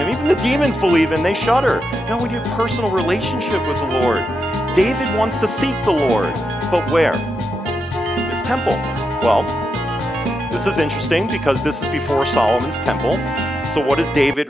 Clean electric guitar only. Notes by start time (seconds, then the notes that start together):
0.26 F5
0.51 F4
0.63 G#4
0.89 F5
1.41 G#4
1.55 G#4
1.82 C#5
1.93 G#5
2.07 G#5
2.34 G#5
2.60 G#4
2.72 C5
2.98 G#5
3.50 F4
3.64 F4
3.91 D#5
4.02 F5
4.16 F5
4.43 F5
4.68 F4
4.80 G#4
5.06 F5
5.58 G#4
5.72 G#4
5.98 C#5
6.10 G#5
6.24 G#5
6.50 G#5
6.75 G#4
6.88 C5
7.14 G#5
7.66 F4
7.81 F4
8.06 D#5
8.18 F5
8.32 F5
8.58 F5
8.84 F4
8.96 G#4
9.22 F5
9.74 G#4
9.88 G#4
10.15 C#5
10.26 G#5
10.40 G#5
10.67 G#5
10.93 G#4
11.04 muted clean electric guitar stroke
11.30 G#5
11.82 F4
11.96 F4
12.22 D#5
12.34 F5
12.48 D#5
12.74 F5
13.00 F4
13.12 G#4
13.37 F5
13.90 G#4
14.04 G#4
14.30 C#5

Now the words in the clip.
him. Even the demons believe and they shudder. No, we need a personal relationship with the Lord. David wants to seek the Lord, but where? In his temple. Well, this is interesting because this is before Solomon's temple. So, what is David